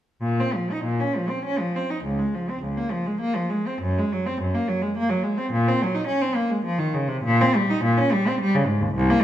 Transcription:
0.21 A#2
0.40 C4
0.54 F3
0.71 D#4
0.84 A#2
1.00 C#4
1.17 F3
1.29 C4
1.45 C#4
1.59 F3
1.76 C4
1.90 D#4
2.04 C#2
2.19 G#3
2.34 F3
2.49 C4
2.62 C#2
2.77 A#3
2.91 F3
3.06 G#3
3.20 A#3
3.35 F3
3.49 G#3
3.67 C4
3.81 F#2
3.98 G#3
4.12 F#3
4.26 C4
4.41 F#2
4.54 A#3
4.68 F#3
4.82 G#3
4.97 A#3
5.09 F#3
5.23 G#3
5.37 C4
5.52 A#2
5.68 C4
5.82 F#3
5.95 D#4
6.07 C#4
6.22 C4
6.35 A#3
6.50 G#3
6.65 F3
6.78 D#3
6.94 C#3
7.08 C3
7.24 A#2
7.41 C4
7.56 G3
7.70 D#4
7.84 A#2
7.97 C#4
8.12 G3
8.28 C4
8.40 G3
8.55 C#3
8.67 G#2
8.81 D#2
8.95 C2
9.10 A#3

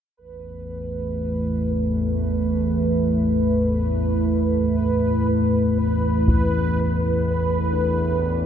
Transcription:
0.17 A1 E2 A3 B4
0.88 B4
1.97 E4
4.53 D2
6.28 taiko
6.75 B2
7.72 D4

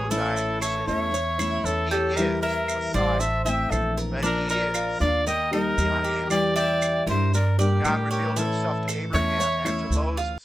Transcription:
Already playing: A1 B3 E4 G#4 B4
0.10 E3 A3 C#4 E4 A4 C#5, maracas
0.37 maracas
0.61 A4 C#5 E5, claves, maracas
0.87 E2 A3 C#4 E4 C#5 E5, maracas
1.13 C#5, muted nylon-string guitar stroke, maracas
1.38 A3 C#4 E4, claves, maracas
1.64 E2 E3 A3 C#4 E4 A4 C#5, maracas
1.90 G4 A4 D5, maracas
1.95 C#5
2.16 E3 G3 E4 A#4 E5, claves, maracas
2.42 A#4 E5
2.68 claves, maracas
2.94 A1 G3 E4 C5 D5 F5, maracas
3.19 E5 A5, muted nylon-string guitar stroke, maracas
3.45 A3 C4 E4 E5 A5, maracas
3.49 G5
3.70 A#1 E3 A3 C4 E4 A4 C5, claves, maracas
3.97 A#4, maracas
4.22 F3 A#3 D4 F4 A#4 D5, maracas
4.49 A#4 D#5, maracas
4.53 D5
4.74 F4, claves, maracas
5.00 D#2 A#3 D4 F4 D5 F5, maracas
5.26 A#4 D#5 G5, muted nylon-string guitar stroke, maracas
5.51 G3 A#3 D#4 G4 A#4 D#5, claves
5.78 E2 G3 A#3 D#4 G4, maracas
6.04 G4, maracas
6.29 E3 G3 E4 D5 G5, claves, maracas
6.55 D5 E5 G5, maracas
6.82 claves, maracas
7.06 G2 G3 E4 A#4 C5 E5, maracas
7.34 A#4 D5, muted nylon-string guitar stroke, maracas
7.58 G3 A#3 D4 G4 A#4 B4 D5, maracas
7.84 A2 G3 D4 G4 A#4 B4, claves, maracas
8.10 G4 A#4 C#5, maracas
8.36 E3 A3 C#4 E4 A4 C#5, maracas
8.88 A4, claves, maracas
9.13 E2 A3 C#4 E4 C#5 E5, maracas
9.39 C#5, muted nylon-string guitar stroke, maracas
9.65 A3 C#4 E4, claves, maracas
9.90 D2 E3 A3 C#4 E4, maracas
10.17 F4, maracas

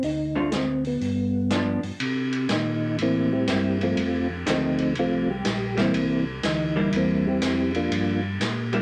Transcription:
0.03 D2 D#4, open hi-hat
0.35 D3 A3 C4 D4 F4
0.51 A3 C4, snare, closed hi-hat
0.85 B3, open hi-hat
1.01 G2, open hi-hat
1.50 F3 B3 D4, snare, closed hi-hat
1.83 G2, open hi-hat
2.00 C3, ride
2.32 ride
2.49 A#2 D#3 D#4, snare, hi-hat pedal, ride
2.98 A2 E3 A#3 C4 E4, ride
3.32 G3 C4 E4 G4
3.47 G2 G3 A#3 E4, snare, hi-hat pedal, ride
3.81 F3 A3 C4 F4, ride
3.97 F2, ride
4.46 D2 D#3 F3 A3 C4 D#4, snare, hi-hat pedal, ride
4.78 ride
4.95 C2 C4 F4, ride
5.00 F3 A3
5.30 G3 G4
5.45 A#1, snare, hi-hat pedal, ride
5.77 E3 G3 A#3 C4 E4, snare, ride
5.93 C2, ride
6.43 D2 E3 D#4, snare, hi-hat pedal, ride
6.76 G3 A#3 E4
6.92 E2 E3 E4, ride
6.97 A#3 C4
7.27 G3 C4 E4 G4
7.41 F2, snare, hi-hat pedal, ride
7.74 F3 A#3 D4 F4, ride
7.91 G2, ride
8.40 A#2, snare, hi-hat pedal, ride
8.73 G3 A#3 E4, ride

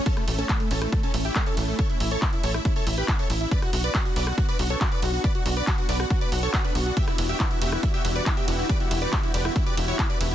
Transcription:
Already playing: A3 C#4
0.06 C#4 E4 A4, kick, closed hi-hat
0.17 A3, cross-stick, closed hi-hat
0.28 A1 A3, open hi-hat
0.38 C#4 A4, closed hi-hat
0.49 A3, kick, clap, closed hi-hat
0.60 A3, closed hi-hat
0.71 A1 C#4 A4, open hi-hat
0.82 A3, cross-stick, closed hi-hat
0.92 A3, kick, closed hi-hat
1.03 C#4 A4, closed hi-hat
1.14 A1 A3, open hi-hat
1.25 E4 G4, closed hi-hat
1.36 A3, kick, clap, closed hi-hat
1.46 C#4 A4, closed hi-hat
1.57 A1 A3, open hi-hat
1.68 A3
1.79 A4 C#5, kick, closed hi-hat
1.90 E4, closed hi-hat
2.00 A1 E4, open hi-hat
2.11 A4 C#5, closed hi-hat
2.22 E4, kick, clap, closed hi-hat
2.33 E4, closed hi-hat
2.44 A1 A4 C#5, open hi-hat
2.54 E4, cross-stick, closed hi-hat
2.65 E4, kick, closed hi-hat
2.76 A4 C#5, closed hi-hat
2.87 A1 E4, open hi-hat
2.98 G4 B4
3.08 E4, kick, clap, closed hi-hat
3.19 A4 C#5, closed hi-hat
3.30 A1 E4, open hi-hat
3.41 E4, closed hi-hat
3.51 B3 D4 F#4 B4 D5, kick, closed hi-hat
3.62 F#4, cross-stick, closed hi-hat
3.73 B1 F#4, open hi-hat
3.84 B4 D5, closed hi-hat
3.95 F#4, kick, clap, closed hi-hat
4.05 F#4, closed hi-hat
4.16 B1 B4 D5, open hi-hat
4.27 F#4, cross-stick, closed hi-hat
4.38 F#4, kick, closed hi-hat
4.49 B4 D5, closed hi-hat
4.59 B1 F#4, open hi-hat
4.70 A4 C#5, closed hi-hat
4.81 F#4, kick, clap, closed hi-hat
4.92 B4 D5, closed hi-hat
5.02 B1 F#4, open hi-hat
5.13 F#4
5.24 B4 D5, kick, closed hi-hat
5.35 F#4, closed hi-hat
5.46 B1 F#4, open hi-hat
5.56 B4 D5, closed hi-hat
5.67 F#4, kick, clap, closed hi-hat
5.78 F#4, closed hi-hat
5.89 B1 B4 D5, open hi-hat
6.00 F#4, cross-stick, closed hi-hat
6.10 F#4, kick, closed hi-hat
6.21 B4 D5, closed hi-hat
6.32 B1 F#4, open hi-hat
6.43 A4 C#5, closed hi-hat
6.54 F#4, kick, clap, closed hi-hat
6.64 D4 B4, closed hi-hat
6.75 B1 F#4, open hi-hat
6.86 F#4, closed hi-hat
6.97 E3 G4 E5, kick, closed hi-hat, ride
7.08 E4, cross-stick, closed hi-hat
7.18 E1 E4, open hi-hat, ride
7.29 G4 E5, closed hi-hat
7.40 E4, kick, clap, closed hi-hat, ride
7.51 E4, closed hi-hat
7.61 E1 G4 E5, open hi-hat, ride
7.72 E4, cross-stick, closed hi-hat
7.83 E4, kick, closed hi-hat, ride
7.94 G4 E5, closed hi-hat
8.05 E1 E4, open hi-hat, ride
8.15 B4 D5, closed hi-hat
8.26 E4, kick, clap, closed hi-hat, ride
8.37 G4 E5, closed hi-hat
8.48 E1 E4, open hi-hat, ride
8.59 E4
8.69 B4 D5, kick, closed hi-hat, ride
8.80 E4, closed hi-hat
8.91 E1 E4, open hi-hat, ride
9.02 B4 D5, closed hi-hat
9.12 E4, kick, clap, closed hi-hat, ride
9.23 E4, closed hi-hat
9.34 E1 B4 D5, open hi-hat, ride
9.45 E4, cross-stick, closed hi-hat
9.56 E4, kick, closed hi-hat, ride
9.66 B4 D5, closed hi-hat
9.77 E1 E4, open hi-hat, ride
9.88 E4 C#5, closed hi-hat
9.99 kick, clap, closed hi-hat, ride
10.10 B4 D5, closed hi-hat
10.20 E1 E4, open hi-hat, ride
10.31 E4

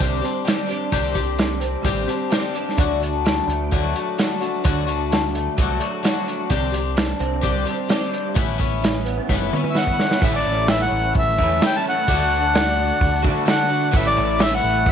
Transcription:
Already playing: C3 C4 D4
0.00 C2 G3 C4 D4 G4, kick, closed hi-hat
0.21 C4 D4 G4, closed hi-hat
0.45 G3 C4 D4 G4, snare, closed hi-hat
0.67 D4 G4, closed hi-hat
0.71 C4 D4
0.92 C2 C3 G3 C4 D4 G4, kick, closed hi-hat
1.14 C4 D4 G4, kick, closed hi-hat
1.38 D4, snare, closed hi-hat
1.60 C4, closed hi-hat
1.84 A1 C3 G3 C4 D4 G4, kick, closed hi-hat
2.06 C4 D4 G4, closed hi-hat
2.11 C4
2.30 G3 C4 G4, snare, closed hi-hat
2.34 D4 G4
2.53 D4 G4, closed hi-hat
2.57 C4
2.69 snare
2.77 D2 D3 F#3 A3 D4 F#4, kick, closed hi-hat
3.00 A3 D4 F#4, closed hi-hat
3.25 D4, snare, closed hi-hat
3.48 D2 A3, closed hi-hat
3.71 D2 D3 F#3 A3 D4 F#4, kick, closed hi-hat
3.95 A3 D4 F#4, closed hi-hat
4.18 F#3 A3 D4 F#4, snare, closed hi-hat
4.41 A3 D4 F#4, closed hi-hat
4.64 D2 D3 F#3 A3 D4 F#4, kick, closed hi-hat
4.87 A3 D4 F#4, closed hi-hat
5.11 D4, snare, closed hi-hat
5.35 A3, closed hi-hat
5.58 C2 D3 F#3 A3 D4 F#4, kick, closed hi-hat
5.80 A3 D4 F#4, closed hi-hat
6.03 F#3 A3 D4 F#4, snare, closed hi-hat
6.26 D4, closed hi-hat
6.50 C2 C3 G3 C4 D4 G4, kick, closed hi-hat
6.72 C4 D4 G4, closed hi-hat
6.96 D4, snare, closed hi-hat
7.19 C2 C4, closed hi-hat
7.41 C2 C3 G3 C4 D4 G4, kick, closed hi-hat
7.65 C4 D4 G4, closed hi-hat
7.69 C4
7.88 G3 C4 D4 G4, snare, closed hi-hat
8.11 D4, closed hi-hat
8.34 A1 A2 E3 B3 C#4 E4, kick, closed hi-hat
8.58 B3 C#4 E4, kick, closed hi-hat
8.81 C#4, snare, closed hi-hat
9.05 B3, closed hi-hat
9.29 F#1 A2 E3 B3 C#4 E4, kick, snare
9.41 high tom
9.52 B3 C#4 E4, mid tom
9.56 B3
9.64 mid tom
9.70 E5
9.74 E3 B3 E4 F#5, snare
9.79 C#4 E4
9.87 kick
9.93 A3 B3
9.97 C4 C#4, snare
10.02 D4 E4
10.07 F4
10.11 G4 A4, snare
10.16 B4 C5
10.20 A1 A2 C#3 E3 A3 C#4 E4 A4 D5 E5, kick, open hi-hat
10.25 E4
10.35 D5
10.46 A1
10.67 E3 A3 C#4 E5, snare, open hi-hat
10.73 E4
10.82 F#5
10.91 A1
11.14 A1, kick, open hi-hat
11.19 E5
11.39 E2 A2 E3 A3 C#4 E4, kick
11.60 A2 E3 A3 C#4, snare, open hi-hat
11.65 E4 G5
11.76 A5
11.85 A3 C#4 E4 F#5
12.07 D2 D3 A3 D4 F#4 A4, kick, open hi-hat
12.53 D3 A3 D4 F#4, snare, open hi-hat
13.01 D2, kick, open hi-hat
13.23 D3 A3 D4 F#4, kick
13.45 D3 A3 D4 F#4, snare, open hi-hat
13.50 F#5
13.68 A3 D4 F#4
13.91 A1 A2 C#3 E3 A3 C#4 E4 A4, kick, open hi-hat, shaker
13.96 E5
14.06 D5
14.17 A1, shaker
14.38 E3 A3 C#4 E4, snare, open hi-hat, shaker
14.43 E5
14.55 F#5
14.62 A1, shaker
14.85 A1 E5, kick, open hi-hat, shaker

